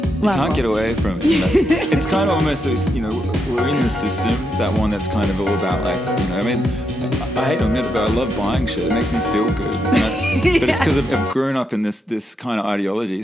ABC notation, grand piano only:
X:1
M:4/4
L:1/16
Q:"Swing 16ths" 1/4=127
K:F#
V:1 name="Grand piano"
z16 | [CFAe] [CFAe] z [CFAf] z8 z2 [CFAe]2 | [CFAe] [CFAe] z [CFAf] z8 z2 [CFAe]2 | [B,FAd] [B,FAd] z [B,FAf] z8 z2 [B,FAd]2 |
[CFAd] [CFAd] z [CFAe] z6 z [CFAe]2 [CFAf] [CFAc]2 | [CFAe] [CFAe] z [CFAf] z8 z2 [CFAe]2 |]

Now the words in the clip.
You can't get away from it. You know? it's kind of almost, you know, we're in the system, that one that's kind of all about like, you know, I mean, I, I hate to admit it, but I love buying shit. It makes me feel good. And I, But it's because I've, I've grown up in this this kind of ideology.